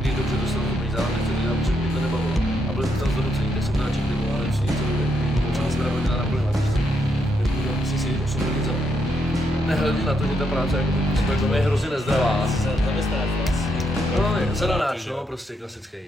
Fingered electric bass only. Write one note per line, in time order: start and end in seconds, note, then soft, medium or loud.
0.05 0.71 C#1 medium
0.75 0.97 C#1 medium
0.98 1.64 D1 medium
1.66 2.32 E1 medium
2.35 2.58 D1 medium
2.60 3.03 C#1 medium
3.05 3.49 C#1 loud
3.51 3.74 C#1 medium
3.74 4.40 C#1 medium
4.46 4.67 C#1 medium
4.68 5.34 D1 medium
5.36 6.03 E1 medium
6.06 6.28 D1 medium
6.31 6.74 C#1 medium
6.76 7.19 C#1 medium
7.22 7.44 C#1 medium
7.45 8.11 C#1 medium
8.15 8.37 C#1 medium
8.39 9.05 D1 medium
9.08 9.74 E1 medium
9.77 9.99 D1 medium
10.01 10.22 C#1 medium
10.24 10.67 F#1 medium
10.70 11.13 G1 medium
11.16 11.38 C#1 medium
11.39 11.83 C#1 medium
12.09 12.52 D1 medium
12.56 12.77 C#1 medium
12.78 13.44 G#1 medium
13.47 14.13 E1 medium
14.16 14.38 A1 loud
14.40 14.80 C#1 medium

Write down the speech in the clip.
když dobře dostal to peníze, ale nechci to dělat, protože by mi to nebavilo. A byl bych tam z donucení, tak jsem to radši kvitnul, ale už si něco jakoby jiného, co mě bude bavit a naplňovat, víš co. Nebudu tam prostě sedět 8 hodin za Nehledě na to, že ta práce, jakoby, když se tak veme, je hrozně nezdravá. Jsi za, zaměstnanec, no, jako kor, No, korporátu, zadanáč, no, prostě klasický.